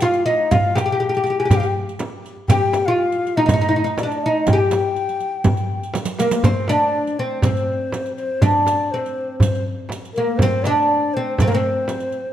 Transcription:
0.00 F4 F5, riq, darbuka tek, frame drum
0.14 riq, darbuka ka
0.26 D#4 D#5, riq, darbuka ka
0.40 darbuka ka
0.51 F4 F5, riq, frame drum, darbuka dum
0.75 G4 G5, riq, darbuka tek, frame drum
0.86 G4
0.92 G4
1.00 G4
1.09 G4
1.14 G4, riq, darbuka ka
1.24 G4, riq, darbuka ka
1.30 G4
1.39 G4 G#5
1.45 G4 G5
1.50 G4, riq, darbuka dum, frame drum
1.56 G4 F5
1.63 G5, riq
1.89 riq
1.99 riq, darbuka tek, frame drum
2.12 darbuka ka
2.24 riq, darbuka ka
2.37 darbuka ka
2.48 G4 G5, riq, darbuka dum, frame drum
2.73 riq, darbuka tek, frame drum
2.86 F4 F5
3.12 riq, darbuka ka
3.24 riq, darbuka ka
3.37 D#4 D#5
3.46 D#4, riq, frame drum, darbuka dum
3.54 D#4
3.61 D#4, riq, darbuka ka
3.69 D#4
3.76 D#4
3.84 D#4, riq
3.98 D5, riq, darbuka tek, frame drum
4.03 D4
4.10 riq, darbuka ka
4.23 D#4 D#5, darbuka ka
4.35 darbuka ka
4.47 G5, riq, frame drum, darbuka dum
4.53 G4 G#5
4.60 G5
4.71 riq, darbuka tek, frame drum
4.96 riq, darbuka ka
5.09 riq, darbuka ka
5.20 riq, darbuka ka
5.44 riq, frame drum, darbuka dum
5.57 riq, darbuka ka
5.83 riq, darbuka ka
5.94 riq, darbuka tek, frame drum
6.05 riq, darbuka ka
6.19 A#3 A#4, riq, darbuka tek
6.31 riq, darbuka ka
6.43 C4 C5, riq, darbuka dum, frame drum
6.68 D4 D5, riq, darbuka tek, frame drum
6.95 darbuka ka
7.07 riq, darbuka ka
7.19 C4 C5, darbuka ka
7.42 C4 C5, riq, frame drum, darbuka dum
7.57 riq
7.92 riq, darbuka tek, frame drum
8.06 riq, darbuka ka
8.17 C5, riq
8.31 darbuka ka
8.42 D4 D5, riq, frame drum, darbuka dum
8.66 riq, darbuka tek, frame drum
8.91 C4 C5, darbuka ka
9.03 riq, darbuka ka
9.15 darbuka ka
9.39 C5, riq, darbuka dum, frame drum
9.55 riq
9.89 riq, darbuka tek, frame drum
10.02 riq, darbuka ka
10.14 A#3 A#4, riq
10.27 darbuka ka
10.38 C5, frame drum, darbuka dum
10.42 C4, riq
10.63 D4 D5, riq, darbuka tek, frame drum
10.91 darbuka ka
11.03 darbuka ka
11.14 C4 C5, darbuka ka
11.37 C5, riq, frame drum, darbuka dum
11.41 C4
11.48 A#3 C5
11.52 C4, riq
11.88 riq, darbuka tek, frame drum
12.00 riq, darbuka ka
12.12 riq
12.26 darbuka ka

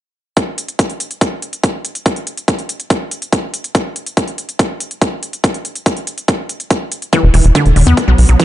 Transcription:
0.37 kick, closed hi-hat
0.58 closed hi-hat
0.68 closed hi-hat
0.79 kick, closed hi-hat
0.90 closed hi-hat
1.00 closed hi-hat
1.11 closed hi-hat
1.21 kick, closed hi-hat
1.42 closed hi-hat
1.53 closed hi-hat
1.64 kick, closed hi-hat
1.85 closed hi-hat
1.95 closed hi-hat
2.06 kick, closed hi-hat
2.16 closed hi-hat
2.27 closed hi-hat
2.37 closed hi-hat
2.48 kick, closed hi-hat
2.59 closed hi-hat
2.69 closed hi-hat
2.80 closed hi-hat
2.90 kick, closed hi-hat
3.11 closed hi-hat
3.22 closed hi-hat
3.33 kick, closed hi-hat
3.54 closed hi-hat
3.64 closed hi-hat
3.75 kick, closed hi-hat
3.96 closed hi-hat
4.06 closed hi-hat
4.17 kick, closed hi-hat
4.28 closed hi-hat
4.38 closed hi-hat
4.49 closed hi-hat
4.59 kick, closed hi-hat
4.80 closed hi-hat
4.91 closed hi-hat
5.02 kick, closed hi-hat
5.23 closed hi-hat
5.33 closed hi-hat
5.44 kick, closed hi-hat
5.54 closed hi-hat
5.65 closed hi-hat
5.75 closed hi-hat
5.86 kick, closed hi-hat
5.97 closed hi-hat
6.07 closed hi-hat
6.18 closed hi-hat
6.28 kick, closed hi-hat
6.49 closed hi-hat
6.60 closed hi-hat
6.71 kick, closed hi-hat
6.92 closed hi-hat
7.02 closed hi-hat
7.13 E3, kick, closed hi-hat
7.23 E1
7.34 E1 E3, open hi-hat
7.44 E1, closed hi-hat
7.55 D3, kick, closed hi-hat
7.66 E1, closed hi-hat
7.76 E1 D3, open hi-hat
7.87 E2 B3, closed hi-hat
7.97 kick, closed hi-hat
8.08 B1 F#3
8.18 B1, open hi-hat
8.29 B1 F#3, closed hi-hat
8.40 E3, kick, closed hi-hat

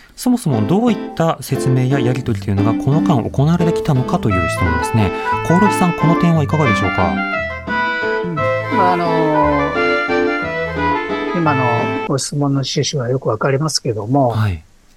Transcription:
0.52 A3 C4 E4 G4
0.87 A3 C4 E4 G4
1.55 A3 C4 D4 F4
1.90 A3 C4 D4 F4
2.23 G1
2.57 G3 C4 D4 G4
2.91 G3 C4 D4 G4
3.23 E1
3.59 A3 B3 E4 A4
3.95 A3 B3 E4 A4
4.29 A1 E5
4.57 C5
4.65 A3 C4 E4 G4 B4
4.82 A4
4.98 A3 C4 E4 G4 A4
5.25 B4
5.31 A1 A4
5.49 B4
5.65 A3 C4 D4 F4 A4
5.99 A3 C4 D4 F4 C5
6.16 D5
6.33 G1
6.51 C5
6.65 G3 C4 D4 G4 D5
6.83 F5
6.98 G3 C4 D4 G4 G5
7.16 F5
7.33 E1 E5
7.50 C5
7.67 A3 B3 E4 A4 B4
8.02 A3 B3 E4 A4
8.37 A1 C5 E5
8.62 A4 C5
8.69 A3 C4 E4 A4 B4
8.88 F4 A4
9.05 A3 C4 E4 A4
9.32 G4 B4
9.39 D2 A4 C5
9.43 G4 B4
9.48 A4
9.52 C5
9.58 B4 D5
9.74 C4 D4 F4 A4 D5 F5
10.08 C4 D4 F4 A4 D5 G5
10.25 D5 F5
10.42 E2 B4 E5
10.66 A4 C5
10.75 B3 D4 E4 G#4 B4
10.92 F4 A4
11.09 B3 D4 E4 G#4 A4
11.27 E4 G#4
11.43 A1 E4 A4
11.78 A3 C4 E4 G4

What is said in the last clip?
そもそもどういった説明ややり取りというのがこの間行われてきたのかという質問ですね。興梠さん、この点はいかがでしょうか？うん。あのー、今のご質問の趣旨はよくわかりますけども、はい、